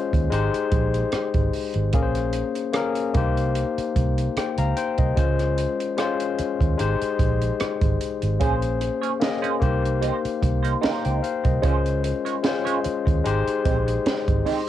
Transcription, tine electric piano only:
0.00 0.30 G#3 medium
0.00 0.32 C#4 medium
0.00 0.33 F4 medium
0.00 0.32 C5 medium
0.30 1.61 G#3 medium
0.30 1.62 D#4 medium
0.30 1.62 G4 medium
0.30 1.62 C5 medium
1.93 2.57 A#3 medium
1.93 2.57 C#4 medium
1.93 2.57 G#4 medium
1.93 2.02 A#4 medium
2.02 2.61 C5 medium
2.73 3.13 A#3 medium
2.73 3.15 C#4 medium
2.73 3.15 G#4 medium
2.73 3.16 A#4 medium
3.14 4.44 A#3 medium
3.14 4.45 D#4 medium
3.14 4.46 G4 medium
3.14 4.37 C5 medium
4.38 4.58 C5 soft
4.38 4.58 G5 medium
4.58 4.76 F5 medium
4.58 4.76 A#5 medium
4.76 4.98 C5 medium
4.76 4.97 G5 medium
4.98 5.37 A#4 soft
4.98 5.37 D#5 medium
5.16 5.80 G#3 medium
5.16 5.80 C#4 medium
5.16 5.81 F4 medium
5.16 5.81 C5 medium
5.97 6.76 G#3 medium
5.97 6.79 C#4 medium
5.97 6.79 F4 medium
5.97 6.80 C5 medium
6.77 8.08 G#3 medium
6.77 8.09 D#4 medium
6.77 8.09 G4 medium
6.77 8.10 C5 medium
8.39 9.03 A#3 medium
8.39 9.04 C#4 medium
8.39 9.04 G#4 medium
8.39 9.05 C5 medium
9.20 9.59 A#3 medium
9.20 9.61 C#4 medium
9.20 9.62 G#4 medium
9.20 9.62 D#5 medium
9.60 10.91 A#3 medium
9.60 10.91 D#4 medium
9.60 10.92 G4 medium
9.60 10.84 C5 medium
10.83 11.04 F5 soft
10.83 11.04 A#5 medium
11.05 11.23 C5 medium
11.05 11.23 G5 medium
11.23 11.44 C5 medium
11.23 11.44 F5 medium
11.45 11.84 A#4 soft
11.45 11.83 D#5 medium
11.62 12.26 G#3 medium
11.62 12.26 C#4 medium
11.62 12.27 F4 medium
11.62 12.28 C5 medium
12.43 13.23 G#3 medium
12.43 13.25 C#4 medium
12.43 13.26 F4 medium
12.43 13.26 C5 medium
13.24 14.55 G#3 medium
13.24 14.55 D#4 medium
13.24 14.56 G4 medium
13.24 14.56 C5 medium

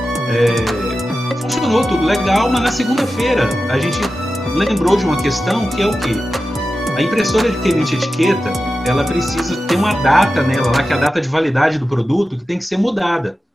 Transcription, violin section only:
0.05 0.44 C#6 medium
0.47 0.64 D6 medium
0.68 1.07 E6 medium
1.10 1.27 D6 medium
1.52 1.69 B5 loud
1.73 2.12 C#6 medium
2.15 2.32 D6 medium
2.36 2.65 E6 medium
2.67 2.97 F#6 medium
2.99 3.16 D6 medium
3.20 3.37 B5 loud
3.41 3.80 C#6 medium
3.83 4.00 D6 medium
4.04 4.43 E6 medium
4.45 4.63 D6 medium
4.87 5.05 B5 loud
5.08 5.48 C#6 medium
5.50 5.68 D6 medium
5.71 6.01 E6 medium
6.03 6.33 F#6 medium
6.34 6.52 D6 medium
6.55 6.73 B5 medium
6.76 7.16 C#6 medium
7.18 7.36 D6 medium
7.39 7.79 E6 medium
7.81 7.99 D6 medium
8.23 8.41 B5 loud
8.44 8.84 C#6 medium
8.86 9.04 D6 medium
9.07 9.37 E6 medium
9.39 9.68 F#6 medium
9.70 9.87 D6 medium
9.91 10.08 B5 medium
10.12 10.51 C#6 medium
10.54 10.71 D6 medium
10.75 11.08 E6 medium

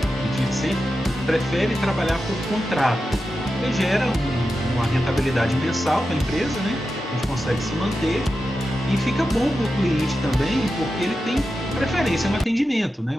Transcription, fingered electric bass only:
0.03 1.01 C2 loud
1.05 2.04 C2 loud
2.09 2.40 A1 loud
3.12 3.43 A1 loud
3.45 4.10 C2 loud
4.15 5.14 F1 loud
5.18 6.17 F2 loud
6.20 6.52 D1 medium
7.23 7.54 D1 loud
7.57 8.22 A1 loud
8.26 9.26 C2 loud
9.31 10.30 C2 loud
10.33 10.64 A1 loud
11.37 11.68 A1 loud
11.71 12.36 E1 loud
12.40 12.44 F1 loud

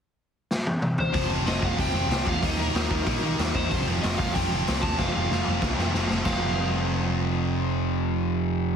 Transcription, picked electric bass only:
1.15 1.25 F1 medium
1.30 1.40 F1 medium
1.46 1.57 F1 loud
1.62 1.73 F1 medium
1.79 1.89 F1 loud
1.94 2.04 F1 medium
2.09 2.19 C2 loud
2.26 2.37 D#2 loud
2.43 2.53 D#2 medium
2.58 2.68 D#2 medium
2.74 2.85 D#2 medium
2.91 3.01 D#2 medium
3.07 3.17 A#2 loud
3.23 3.33 D#3 medium
3.39 3.49 D#2 loud
3.55 3.65 E2 loud
3.72 3.82 F1 loud
3.87 3.97 F1 medium
4.04 4.14 F1 loud
4.19 4.29 F1 medium
4.36 4.45 F1 medium
4.52 4.61 F1 loud
4.69 4.78 C2 loud
4.83 4.93 D#2 loud
4.98 5.08 F1 loud
5.17 5.26 F1 medium
5.31 5.41 F1 medium
5.48 5.57 F1 loud
5.62 5.72 C2 medium
5.78 5.88 F2 medium
5.94 6.04 F1 loud
6.10 6.20 F1 medium
6.26 8.75 F1 medium

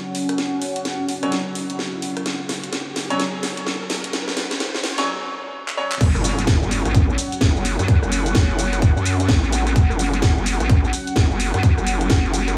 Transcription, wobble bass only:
6.01 6.23 F#1 medium
6.24 6.60 F#1 medium
6.62 6.83 F#1 medium
6.86 7.17 A1 loud
7.41 7.53 F#1 loud
7.56 7.77 F#1 medium
7.79 8.00 F#2 medium
8.03 8.34 F#1 loud
8.35 8.81 F#1 loud
8.82 8.94 F#1 medium
8.96 9.27 F#2 loud
9.29 9.74 A1 loud
9.76 9.98 F#1 medium
9.99 10.35 F#1 loud
10.37 10.58 F#1 loud
10.60 10.91 A1 medium
11.16 11.28 F#1 medium
11.31 11.52 F#1 loud
11.54 11.75 F#2 loud
11.78 12.09 F#1 loud
12.10 12.56 F#1 loud

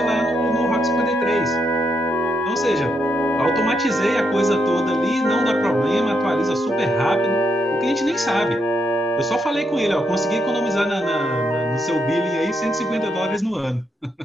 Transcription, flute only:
0.00 0.32 B5 soft
0.33 1.64 B5 medium
1.65 2.96 B5 medium
2.99 3.87 B5 medium
3.90 4.33 C6 medium
4.33 5.47 C6 medium
5.71 6.67 C6 soft
6.70 7.16 A#5 soft
7.17 8.10 A#5 medium
8.11 8.58 A#5 soft
8.60 9.53 A#5 soft
10.03 10.90 A#5 soft
11.02 11.52 C6 medium
11.51 12.50 A#5 soft
12.48 12.96 C6 medium
12.97 13.38 A#5 medium

